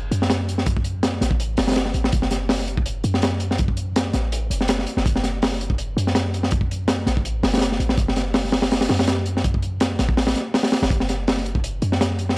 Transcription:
0.00 0.10 F#1 loud
0.11 1.20 F#2 medium
0.11 closed hi-hat medium
0.22 snare medium
0.30 snare loud
0.30 closed hi-hat medium
0.49 closed hi-hat medium
0.58 snare soft
0.66 kick loud
0.66 closed hi-hat medium
0.77 kick loud
0.84 closed hi-hat medium
1.03 snare loud
1.03 closed hi-hat medium
1.21 1.56 A1 loud
1.21 snare medium
1.21 closed hi-hat medium
1.31 kick medium
1.40 closed hi-hat medium
1.57 1.93 F#1 medium
1.57 snare loud
1.57 open hi-hat medium
1.67 snare medium
1.67 open hi-hat medium
1.72 snare medium
1.72 open hi-hat medium
1.76 snare loud
1.76 closed hi-hat medium
1.85 snare medium
1.94 2.11 A1 medium
1.94 closed hi-hat medium
2.04 snare medium
2.12 3.03 F#1 medium
2.12 kick loud
2.12 closed hi-hat medium
2.22 snare medium
2.31 snare medium
2.31 closed hi-hat medium
2.49 snare loud
2.49 open hi-hat medium
2.59 snare soft
2.68 closed hi-hat medium
2.77 kick loud
2.86 closed hi-hat medium
3.04 4.12 F#2 loud
3.04 closed hi-hat medium
3.14 snare soft
3.22 snare loud
3.22 closed hi-hat medium
3.40 closed hi-hat medium
3.51 snare medium
3.58 kick loud
3.58 closed hi-hat medium
3.68 kick medium
3.77 closed hi-hat medium
3.96 snare loud
3.96 closed hi-hat medium
4.13 4.49 A1 medium
4.13 snare soft
4.13 closed hi-hat medium
4.32 closed hi-hat medium
4.50 4.86 F#1 medium
4.50 closed hi-hat medium
4.61 snare soft
4.68 snare loud
4.68 closed hi-hat loud
4.79 snare soft
4.87 closed hi-hat medium
4.97 5.04 F#1 medium
4.97 snare medium
5.06 5.96 F#1 loud
5.06 kick loud
5.06 closed hi-hat medium
5.16 snare medium
5.23 snare soft
5.23 closed hi-hat medium
5.42 snare loud
5.42 open hi-hat medium
5.52 snare soft
5.61 closed hi-hat medium
5.70 kick medium
5.78 closed hi-hat medium
5.97 7.05 F#2 loud
5.97 closed hi-hat medium
6.07 snare soft
6.15 snare loud
6.15 closed hi-hat medium
6.34 closed hi-hat medium
6.43 snare soft
6.51 kick loud
6.51 closed hi-hat medium
6.61 kick medium
6.71 closed hi-hat medium
6.88 snare loud
6.88 closed hi-hat medium
7.06 7.42 A1 loud
7.06 snare medium
7.06 closed hi-hat medium
7.17 kick medium
7.25 closed hi-hat loud
7.43 7.78 F#1 medium
7.43 snare loud
7.43 open hi-hat medium
7.54 snare medium
7.54 open hi-hat medium
7.57 snare medium
7.57 open hi-hat medium
7.61 snare loud
7.61 closed hi-hat loud
7.72 snare medium
7.80 7.96 A1 medium
7.80 closed hi-hat medium
7.89 snare medium
7.97 8.88 F#1 loud
7.97 kick loud
7.97 closed hi-hat medium
8.08 snare medium
8.16 snare medium
8.16 closed hi-hat medium
8.34 snare loud
8.34 open hi-hat medium
8.45 snare soft
8.52 snare loud
8.52 open hi-hat medium
8.62 snare loud
8.62 open hi-hat medium
8.71 snare loud
8.71 open hi-hat medium
8.81 snare loud
8.81 open hi-hat medium
8.89 9.98 F#2 loud
8.89 snare loud
8.89 open hi-hat medium
8.99 snare loud
8.99 open hi-hat medium
9.07 snare loud
9.07 closed hi-hat loud
9.26 closed hi-hat medium
9.37 snare soft
9.44 kick loud
9.44 closed hi-hat medium
9.54 kick medium
9.62 closed hi-hat medium
9.80 snare loud
9.80 closed hi-hat medium
9.99 10.34 A1 loud
9.99 snare medium
9.99 closed hi-hat medium
10.09 kick medium
10.17 snare loud
10.17 open hi-hat medium
10.27 snare loud
10.27 open hi-hat medium
10.35 snare soft
10.35 closed hi-hat medium
10.54 snare loud
10.54 open hi-hat medium
10.63 snare loud
10.63 open hi-hat medium
10.72 snare loud
10.72 open hi-hat medium
10.82 10.90 F#1 loud
10.82 snare loud
10.82 open hi-hat medium
10.90 11.81 F#1 loud
10.90 kick loud
10.90 closed hi-hat medium
11.00 snare medium
11.09 snare soft
11.09 closed hi-hat medium
11.27 snare loud
11.27 open hi-hat medium
11.37 snare soft
11.46 closed hi-hat medium
11.55 kick medium
11.64 closed hi-hat medium
11.82 12.37 F#2 medium
11.82 closed hi-hat medium
11.92 snare soft
12.01 snare loud
12.01 closed hi-hat medium
12.19 closed hi-hat medium
12.29 snare medium

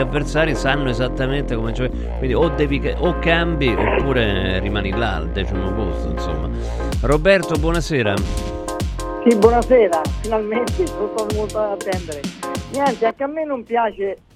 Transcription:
0.00 1.90 F1 medium
0.55 1.91 D#4 medium
0.55 1.91 F4 medium
0.55 1.91 G#4 medium
0.55 1.91 C5 medium
1.92 6.90 A#1 medium
2.42 2.59 C#4 medium
2.42 2.59 F4 medium
2.42 2.59 G#4 medium
2.42 2.59 C5 loud
3.05 3.63 C#4 medium
3.05 3.63 F4 medium
3.05 3.63 G#4 medium
3.05 3.63 C5 loud
3.67 3.77 C#4 medium
3.67 3.77 F4 medium
3.67 3.77 G#4 medium
3.67 3.77 C5 medium
3.99 4.88 C#4 medium
3.99 4.88 F4 medium
3.99 4.88 G#4 medium
3.99 4.88 C5 medium
4.92 5.02 C#4 medium
4.92 5.02 F4 medium
4.92 5.02 G#4 medium
4.92 5.02 C5 loud
5.55 6.14 C#4 medium
5.55 6.14 F4 medium
5.55 6.14 G#4 medium
5.55 6.14 C5 medium
6.17 6.34 C#4 medium
6.17 6.34 F4 medium
6.17 6.34 G#4 medium
6.17 6.34 C5 medium
6.80 6.90 C#4 medium
6.80 6.89 F4 medium
6.80 6.89 G#4 medium
6.80 6.89 C5 medium
6.92 kick medium
6.92 snare soft
6.92 closed hi-hat medium
7.12 closed hi-hat soft
7.42 7.59 D#4 medium
7.42 7.59 F4 medium
7.42 7.59 G#4 medium
7.42 7.59 C5 loud
7.42 closed hi-hat soft
7.55 kick medium
7.55 snare soft
7.55 closed hi-hat medium
7.74 closed hi-hat medium
8.05 8.63 D#4 medium
8.05 8.63 F4 medium
8.05 8.63 G#4 medium
8.05 8.63 C5 loud
8.17 kick medium
8.17 snare soft
8.17 closed hi-hat medium
8.25 snare soft
8.29 snare soft
8.37 snare soft
8.37 closed hi-hat medium
8.39 snare soft
8.45 snare soft
8.68 8.77 D#4 medium
8.68 8.77 F4 medium
8.68 8.77 G#4 medium
8.68 8.77 C5 medium
8.68 closed hi-hat soft
8.80 kick medium
8.80 snare medium
8.80 closed hi-hat medium
8.98 9.88 D#4 medium
8.98 9.88 F4 medium
8.98 9.88 G#4 medium
8.98 9.88 C5 medium
8.98 closed hi-hat medium
9.31 closed hi-hat soft
9.42 kick medium
9.42 snare medium
9.42 closed hi-hat medium
9.62 closed hi-hat medium
9.92 10.02 D#4 medium
9.92 10.02 F4 medium
9.92 10.02 G#4 medium
9.92 10.02 C5 loud
9.92 closed hi-hat soft
10.05 kick medium
10.05 snare medium
10.05 closed hi-hat medium
10.24 closed hi-hat medium
10.55 11.91 D#4 medium
10.55 11.91 F4 medium
10.55 11.91 G#4 medium
10.55 11.91 C5 medium
10.67 kick loud
10.67 snare medium
10.67 closed hi-hat medium
10.87 closed hi-hat medium
11.18 closed hi-hat soft
11.30 kick medium
11.30 snare medium
11.30 closed hi-hat medium
11.50 closed hi-hat medium
11.81 cross-stick medium
11.81 closed hi-hat soft
11.92 kick medium
11.92 snare medium
11.92 closed hi-hat medium
12.12 closed hi-hat medium
12.24 snare medium
12.43 12.59 C#4 medium
12.43 12.59 F4 medium
12.43 12.59 G#4 medium
12.43 12.59 C5 medium
12.43 closed hi-hat soft
12.55 kick medium
12.55 snare medium
12.55 closed hi-hat medium
12.74 closed hi-hat medium
12.86 snare medium
13.05 13.11 C#4 medium
13.05 13.11 F4 medium
13.05 13.11 G#4 medium
13.05 13.11 C5 loud

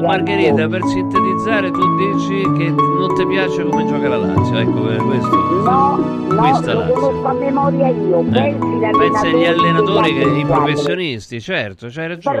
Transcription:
0.00 0.45 A2 medium
0.00 0.47 E3 soft
0.00 0.45 C#4 soft
0.00 0.16 E4 soft
0.00 0.50 C#5 medium
0.00 0.50 E5 medium
0.00 0.04 F#5 medium
0.00 0.25 F#5 medium
0.16 0.48 E4 soft
0.28 0.48 A5 medium
0.49 2.41 A2 medium
0.49 2.43 E3 medium
0.49 2.43 C#4 medium
0.49 7.57 A4 medium
0.82 1.47 C#4 soft
0.82 1.13 B5 medium
1.15 2.41 A3 soft
1.15 1.75 C#6 medium
1.48 2.12 C#4 soft
1.75 1.81 D6 medium
1.81 2.43 E3 soft
1.81 2.47 C#6 medium
2.13 2.44 C#4 soft
2.43 4.32 D3 medium
2.43 4.33 F#3 medium
2.43 4.33 D4 medium
2.43 2.77 D6 medium
2.78 3.40 A4 soft
2.78 2.92 C#6 medium
3.09 4.32 F#4 soft
3.09 3.75 B5 medium
3.41 4.03 A4 medium
3.72 4.34 A3 medium
3.72 4.17 A5 medium
4.04 4.35 A4 medium
4.35 6.26 B2 medium
4.35 6.27 D#3 medium
4.35 6.27 B3 medium
4.35 4.96 B5 medium
4.68 5.31 D#4 medium
5.00 6.26 A3 medium
5.00 5.23 B5 medium
5.24 5.31 D#6 medium
5.32 5.97 D#4 medium
5.32 5.66 C#6 medium
5.66 6.29 F#3 medium
5.66 6.32 D#6 medium
5.99 6.30 D#4 soft
6.29 10.20 E3 medium
6.29 7.58 E3 medium
6.29 7.59 B3 medium
6.29 6.92 E6 medium
6.64 7.27 B4 soft
6.96 7.60 A4 medium
6.96 7.91 B5 medium
7.28 7.60 B4 medium
7.62 8.25 E3 medium
7.94 8.26 G#4 medium
8.24 10.20 A2 medium
8.24 10.21 C#4 medium
8.24 10.87 A4 medium
8.61 9.25 E4 soft
8.61 8.77 B5 medium
8.94 10.20 C#4 soft
8.94 9.58 C#6 medium
9.27 9.91 E4 soft
9.59 10.22 E3 medium
9.59 10.26 C#6 medium
9.93 10.24 E4 soft
10.23 10.87 D3 medium
10.23 10.87 F#3 medium
10.23 10.87 D4 medium
10.23 10.39 D6 medium
10.55 10.87 A4 soft
10.55 10.85 D6 medium

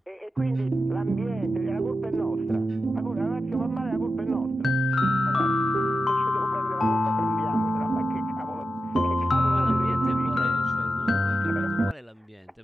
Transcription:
0.37 2.45 C3 medium
0.72 1.41 E4 soft
1.08 2.45 G3 soft
1.42 2.11 E4 soft
1.79 2.47 G4 soft
2.13 2.47 E4 soft
2.48 4.61 A2 medium
2.83 3.52 C4 soft
3.16 4.59 E3 soft
3.53 4.26 C4 soft
3.92 4.63 E4 soft
4.27 4.63 C4 medium
4.64 6.77 C3 medium
4.64 4.95 G6 medium
4.93 5.01 F6 medium
4.98 5.37 E6 medium
5.02 6.42 G3 soft
5.35 6.11 D6 medium
5.40 6.78 E4 soft
5.74 6.78 G4 soft
6.07 6.82 C6 medium
6.81 8.90 A2 medium
6.81 8.55 A5 medium
7.17 8.55 E3 soft
7.53 8.91 A3 soft
7.89 8.92 C4 soft
8.95 11.04 F2 medium
8.95 9.32 C6 medium
9.31 10.68 C3 soft
9.31 10.40 E6 medium
9.67 11.04 A3 soft
10.01 11.04 C4 soft
10.37 11.10 F6 medium
11.08 11.77 G2 medium
11.08 11.91 G6 medium
11.44 11.78 E3 soft
11.79 11.91 G2 medium

